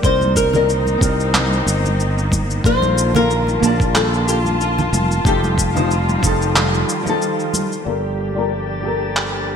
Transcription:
Already playing: string section A#3
0.02 fretless electric bass C2, string section D#3 C4 D#4, nylon-string guitar C4 A#4 C5 D5 D#5, kick, cabasa
0.21 high conga, cabasa
0.36 nylon-string guitar A#4, kick, cabasa
0.52 nylon-string guitar C4 A#4 D5 D#5, low conga, cabasa
0.69 cabasa
0.87 high conga, cabasa
0.98 fretless electric bass C2, nylon-string guitar C4 A#4, kick
1.02 nylon-string guitar D5 D#5, cabasa
1.20 cabasa
1.34 clap, high conga, cabasa
1.53 cabasa
1.66 fretless electric bass G1, cabasa
1.84 high conga, cabasa
2.00 cabasa
2.18 cabasa
2.32 kick, high conga, cabasa
2.50 cabasa
2.64 fretless electric bass A#1, nylon-string guitar A#3 F4 A4 C5 D5, string section F4 A5, kick, cabasa
2.82 high conga, cabasa
2.98 cabasa
3.14 nylon-string guitar A#3 F4 A4 A#4 F5, low conga, cabasa
3.31 cabasa
3.47 high conga, cabasa
3.60 fretless electric bass A#1, nylon-string guitar A#3 F4, cabasa
3.64 nylon-string guitar D5 A5
3.80 kick, cabasa
3.95 nylon-string guitar A4, clap, high conga, cabasa
4.14 cabasa
4.28 nylon-string guitar G4, cabasa
4.45 high conga, cabasa
4.61 nylon-string guitar F4, cabasa
4.78 low conga, cabasa
4.93 fretless electric bass F1, high conga, cabasa
5.11 cabasa
5.24 fretless electric bass F1, string section D#3 G3, nylon-string guitar F3 D#4 G4 A4, kick, cabasa
5.44 high conga, cabasa
5.58 kick, cabasa
5.74 nylon-string guitar F3 D#4 G4 C5, low conga, cabasa
5.91 cabasa
6.09 high conga, cabasa
6.19 fretless electric bass F1, nylon-string guitar F3 D#4, kick
6.24 nylon-string guitar G4 A4, cabasa
6.42 cabasa
6.56 clap, high conga, cabasa
6.74 cabasa
6.89 cabasa
7.03 nylon-string guitar F3 D#4, high conga
7.07 nylon-string guitar G4 A4, cabasa
7.22 cabasa
7.40 cabasa
7.54 high conga, cabasa
7.72 cabasa
7.85 fretless electric bass G1, string section F3 A#3 G4, nylon-string guitar G3 F4 A4 A#4, synth texture D4 D5
8.35 nylon-string guitar G3 F4 A4 A#4
8.80 nylon-string guitar G3 F4
8.85 nylon-string guitar A4 A#4
9.17 clap

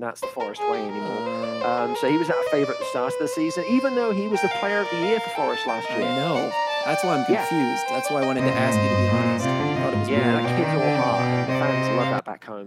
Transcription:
0.23 violin C5
0.40 violin A#4
0.57 violin G#4
0.74 violin G4
0.91 violin A#4
1.26 violin C5
1.43 violin D5
1.61 violin C5
1.78 violin G#4
1.95 violin A#4
2.29 violin B4
2.46 violin D#5
2.63 violin D5
2.81 violin C5
2.98 violin B4
3.33 violin C5
4.34 violin A#4 G5
4.51 violin F5
4.68 violin D#5
4.86 violin D5
5.02 violin F5
5.35 violin A4 G5
5.51 violin A5
5.68 violin A#4 G5
5.86 violin D#5
6.02 violin C5 F5
6.35 violin D5 F#5
6.52 violin A#5
6.69 violin A5
6.85 violin G5
7.03 violin F#5
7.37 violin A#4 G5
7.88 violin C5
8.05 violin D5
8.22 violin D#5
8.38 cello C3, violin C5 D#5
8.57 cello A#2
8.74 cello G#2
8.91 cello G2
9.08 cello A#2
9.42 cello C3, violin F4 D5
9.60 cello D3
9.76 cello C3, violin D#5
9.94 cello G#2
10.10 cello A#2, violin F5
10.44 cello B2, violin D5 G5
10.62 cello D#3
10.80 cello D3
10.97 cello C3
11.14 cello B2
11.48 cello C3, violin C5 D#5
11.54 violin D5
11.62 violin D#5
12.00 violin F5

